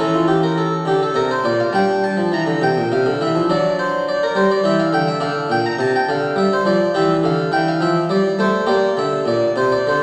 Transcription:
0.00 E3 C#4 A4
0.15 F4
0.28 G4
0.43 A#4
0.58 A4
0.85 D3 G4
1.03 A4
1.14 C3 A#4
1.31 C5
1.44 A#2 D5
1.60 F5
1.73 G3 D4 G5
2.04 A5
2.17 F3
2.32 E3 A#5
2.46 D3
2.62 C3 G5
2.78 A#2
2.92 C3 F5
3.06 D3
3.21 E3 E5
3.35 F3
3.49 F#3 D4 D5
3.79 C5
4.08 D5
4.23 A#4
4.35 G3 C5
4.51 D5
4.64 E3 E5
4.80 F5
4.93 D3 G5
5.08 E5
5.20 D3 D4 F5
5.50 A#2 G5
5.66 A#5
5.79 C3 A5
5.96 G5
6.09 D3 F5
6.36 G3 E5
6.53 C5
6.65 F3 D5
6.94 E3 G4 E5
7.23 D3 F5
7.52 E3 G5
7.68 F5
7.81 F3 E5
8.09 G3 D5
8.39 A3 C5
8.67 A#3 G4 D5
8.97 D3 E5
9.26 A#2 D5
9.56 C3 C5
9.72 D5
9.87 D3 C5

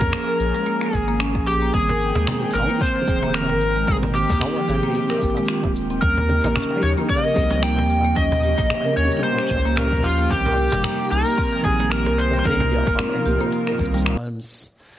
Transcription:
Already playing: F3 A#3 C#4 G#4 A#4
0.01 F2 A#3, cajon bass, kick, cajon slap, closed hi-hat, shaker
0.12 finger snap, cajon bass, closed hi-hat, shaker
0.28 A#4, closed hi-hat
0.39 A#1, shaker
0.54 G#3, cajon slap, closed hi-hat, shaker
0.66 A#3, cajon slap, closed hi-hat, shaker
0.81 finger snap, closed hi-hat
0.93 G#1 G#4, kick, shaker
1.08 A#3, closed hi-hat, shaker
1.20 C#4, finger snap, closed hi-hat, shaker
1.35 A#1 F3, kick
1.47 G4 G#4, shaker
1.62 A#3, closed hi-hat, shaker
1.73 G#1 D#3 G3 A#3 C4 G#4 G5, kick, closed hi-hat, shaker
1.89 A#4, cajon bass
2.00 shaker
2.15 D#2 G#3, cajon bass, cajon slap, closed hi-hat, shaker
2.27 A#3, finger snap, cajon bass, closed hi-hat, shaker
2.42 closed hi-hat
2.54 G#1 A#4, shaker
2.69 A#3, cajon slap, closed hi-hat, shaker
2.81 C4 C5, kick, closed hi-hat, shaker
2.96 F3, closed hi-hat
3.05 D#1 D#3 A#3 G#4, kick, shaker
3.10 C4
3.22 A#3, cajon slap, closed hi-hat, shaker
3.34 A#4, finger snap, closed hi-hat, shaker
3.49 G#1 A#4, cajon slap
3.61 shaker
3.76 G#3, closed hi-hat, shaker
3.87 G#1 D#3 G3 A#3 C4 G#4 G5, kick, closed hi-hat, shaker
4.03 cajon bass
4.15 G4, shaker
4.29 D#2 A#3, kick, cajon bass, cajon slap, closed hi-hat, shaker
4.41 C4, finger snap, cajon bass, closed hi-hat, shaker
4.56 F3, closed hi-hat
4.68 G#1 G#4, shaker
4.83 A#3, cajon slap, closed hi-hat, shaker
4.95 cajon slap, closed hi-hat, shaker
5.10 A#4, finger snap, closed hi-hat
5.20 G#1 D#3 A#3 C4, kick, shaker
5.37 G#3, closed hi-hat, shaker
5.48 F4, finger snap, closed hi-hat, shaker
5.64 D#1, kick
5.75 shaker
5.90 C4, closed hi-hat, shaker
6.01 D#2 C#3 F3 G3 A#3 C#4 D#4 G4 A#4, kick, closed hi-hat, shaker
6.18 cajon bass
6.29 shaker
6.44 A#1 A#3, cajon bass, cajon slap, closed hi-hat, shaker
6.56 C#4, finger snap, cajon bass, closed hi-hat, shaker
6.71 F3, closed hi-hat
6.82 D#2 G4 C#5, shaker
6.97 A#3, cajon slap, closed hi-hat, shaker
7.09 D#5, kick, closed hi-hat, shaker
7.24 A#4, closed hi-hat
7.34 C#2 F3 G3 A#3, kick, shaker
7.38 C4
7.50 G3, cajon slap, closed hi-hat, shaker
7.63 A#3 G5, finger snap, closed hi-hat, shaker
7.78 D#2, cajon slap
7.90 shaker
8.04 A#3, closed hi-hat, shaker
8.16 D#2 F3 G3 A#3 C#4 D#5, kick, closed hi-hat, shaker
8.31 F3, cajon bass
8.43 G4, shaker
8.58 A#1 A#3, kick, cajon bass, cajon slap, closed hi-hat, shaker
8.70 finger snap, cajon bass, closed hi-hat, shaker
8.85 A#4, closed hi-hat
8.97 D#2 C#5, shaker
9.12 G3, cajon slap, closed hi-hat, shaker
9.23 A#3 C5, cajon slap, closed hi-hat, shaker
9.38 finger snap, closed hi-hat
9.50 C#2, kick, shaker
9.65 A#3, closed hi-hat, shaker
9.77 C#4 A#4, finger snap, closed hi-hat, shaker
9.92 D#2 F3, kick
10.04 F4 G4, shaker
10.18 A#3, closed hi-hat, shaker
10.29 C2 C3 D#3 G3 A#3 C4 D#4 G4, kick, closed hi-hat, shaker
10.46 A#4, cajon bass
10.58 shaker
10.72 G1 G3, cajon bass, cajon slap, closed hi-hat, shaker
10.84 A#3, finger snap, cajon bass, closed hi-hat, shaker
10.99 closed hi-hat
11.11 C2 A#4, shaker
11.26 A#3, cajon slap, closed hi-hat, shaker
11.38 C4, kick, closed hi-hat, shaker
11.53 F3, closed hi-hat
11.63 A#1 D#3 G3 A#3 C4 G4 G#4, kick, shaker
11.80 A#3, cajon slap, closed hi-hat, shaker
11.92 A#4, finger snap, closed hi-hat, shaker
12.06 C2 A#4, cajon slap
12.18 C5, shaker
12.33 G3, closed hi-hat, shaker
12.39 C5
12.44 C2 D#3 G3 A#3 C4 F4 A#4, kick, closed hi-hat, shaker
12.60 cajon bass, closed hi-hat
12.72 shaker
12.87 G1 A#3, cajon bass, kick, cajon slap, closed hi-hat, shaker
12.99 C4, finger snap, cajon bass, closed hi-hat, shaker
13.14 F3, closed hi-hat
13.26 C2 G4, shaker
13.40 A#3, cajon slap, closed hi-hat, shaker
13.52 cajon slap, closed hi-hat, shaker
13.67 A#4, finger snap, closed hi-hat
13.78 C2 D#3 G3 A#3 C4, kick, shaker
13.92 D#3 G3 A#3 C4, closed hi-hat, shaker
14.06 A#3, finger snap, closed hi-hat, shaker

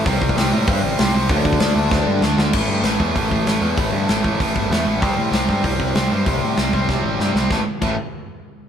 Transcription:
0.06 C2 C3 G3 C4, kick, open hi-hat
0.21 C2, kick
0.29 kick
0.36 C2 C3 G3 C4, snare, open hi-hat
0.53 A2 C3 G3 C4
0.67 G2 C3 G3 C4, kick, open hi-hat
0.84 A1
0.99 C2 C3 G3 C4, snare, open hi-hat
1.14 C2 C3 G3 C4
1.29 D2 D3 A3 D4, kick, open hi-hat
1.45 D2, kick
1.53 kick
1.60 D2 D3 A3 D4, snare, open hi-hat
1.75 D2 D3 A3 D4
1.91 D2 D3 A3 D4, kick, snare
2.07 G2
2.21 D2 D3 A3 D4, snare
2.37 D2 D3 A3 D4, snare
2.53 A1 A2 E3 A3, kick, crash
2.68 G2
2.83 A1 A2 E3 A3, snare, open hi-hat
3.00 E2 A2 E3 A3, kick
3.15 A1 A2 E3 A3, kick, open hi-hat
3.31 A1, kick
3.45 A1 A2 E3 A3, snare, open hi-hat
3.61 E2 A2 E3 A3
3.77 A1 A2 E3 A3, kick, open hi-hat
3.93 G2
4.07 A1 A2 E3 A3, snare, open hi-hat
4.23 A1 A2 E3 A3, kick
4.39 A1 A2 E3 A3, kick, open hi-hat
4.56 G1, kick
4.70 E2 A2 E3 A3, snare, open hi-hat
4.86 A1 A2 E3 A3
5.00 C2 C3 G3 C4, kick, open hi-hat
5.18 A2
5.31 C2 C3 G3 C4, snare, open hi-hat
5.47 G2 C3 G3 C4, kick
5.63 C2 C3 G3 C4, kick, open hi-hat
5.80 C2, kick
5.95 C2 C3 G3 C4, snare, open hi-hat
6.11 G2 C3 G3 C4
6.26 C2 C3 G3 C4, kick, open hi-hat
6.45 A2
6.57 C2 C3 G3 C4, snare, open hi-hat
6.73 C2 C3 G3 C4, kick
6.89 C2 C3 G3 C4, kick, snare
7.04 A1
7.19 G2 C3 G3 C4, snare
7.35 C2 C3 G3 C4, snare
7.50 A1 A2 E3 A3, kick, snare
7.81 A1 A2 E3 A3, kick, crash

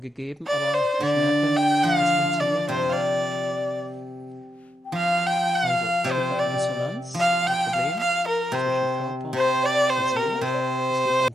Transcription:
0.47 D5
0.74 C5
1.01 D3 D5
1.05 D5
1.57 G5
1.83 F3 F5
2.40 D5
2.69 C3 C5
2.73 C5
2.90 D5 F5
2.98 D5
3.55 D5
4.85 G5
4.92 F3 F5
4.96 F5
5.27 G5
5.52 F5
6.04 C3 C5
6.12 C5
6.32 D5
6.39 D5
7.14 F3 F5
7.20 F5
7.46 G5
7.73 F5
7.99 F5
8.26 A#4
8.52 C3 C5
9.33 C3 C5
9.64 D5
9.90 C5
10.16 A#4
10.41 C3 C5
10.46 C5
10.55 D5
10.60 C5

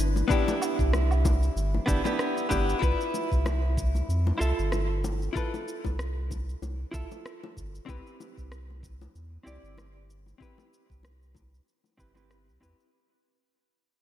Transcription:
Already playing: G1 B3 D4 E4 B4
0.16 high bongo, cabasa
0.28 B3 D4 E4 G4, kick, cabasa
0.48 high bongo, cabasa
0.62 cabasa, low woodblock
0.79 C2, kick, cabasa
0.93 cross-stick, high bongo, cabasa
1.11 cabasa, low woodblock
1.25 kick, high bongo, cabasa
1.43 cabasa
1.56 G1, cabasa
1.74 high bongo
1.86 G1 B3 D4 E4 G4, kick, cabasa
2.04 B3 D4 E4 G4, high bongo, cabasa
2.19 cross-stick, cabasa
2.37 cabasa
2.49 G1 B3 D4 E4 G4, kick, high bongo, cabasa
2.69 cabasa
2.79 C2 E4 F4 B4, kick, cabasa
3.01 cabasa
3.14 high bongo, cabasa
3.32 C2, kick, cabasa
3.46 cross-stick, high bongo, cabasa
3.77 kick, cabasa
3.95 high bongo, cabasa
4.09 F2, cabasa
4.27 high bongo
4.38 C2 E4 F4 A4 E5, cabasa
4.59 G1, cabasa
4.72 cross-stick, high bongo, cabasa
5.04 high bongo, cabasa
5.22 cabasa
5.33 E4 F4 A4, kick, cabasa
5.37 B4
5.54 high bongo, cabasa
5.68 cabasa
5.85 C2, kick, high bongo, cabasa
5.99 cross-stick, cabasa
6.31 kick, high bongo, cabasa
6.49 cabasa
6.62 C2, high bongo, cabasa
6.91 C2 E4 F4 A4 E5, kick, cabasa
7.12 high bongo, cabasa
7.26 cross-stick, cabasa
7.44 high bongo
7.57 G1, kick, cabasa
7.75 cabasa
7.86 C2 C4 E4 G4 B4, kick, high bongo, cabasa
8.07 cabasa
8.20 high bongo, cabasa
8.38 C2, kick, cabasa
8.52 cross-stick, cabasa
8.70 high bongo
8.83 kick, cabasa
9.02 high bongo, cabasa
9.15 E2, cabasa
9.43 C2 C4 E4 G4 D5, high bongo, cabasa
9.63 G1, cabasa
9.78 cross-stick, high bongo, cabasa
10.10 cabasa
10.26 high bongo, cabasa
10.38 C4 E4 G4 B4, kick
10.42 cabasa
10.58 high bongo, cabasa
10.74 cabasa
10.90 C2, kick, cabasa
11.03 cross-stick, high bongo, cabasa
11.22 cabasa
11.35 kick, high bongo, cabasa
11.54 cabasa
11.68 cabasa
11.84 high bongo, cabasa
11.97 G1 C4 E4 G4 B4, kick, cabasa
12.14 C4 E4 G4 B4, high bongo, cabasa
12.31 cross-stick, cabasa
12.49 C2, cabasa
12.61 E2 C4 E4 G4 B4, kick, high bongo, cabasa
12.80 cabasa

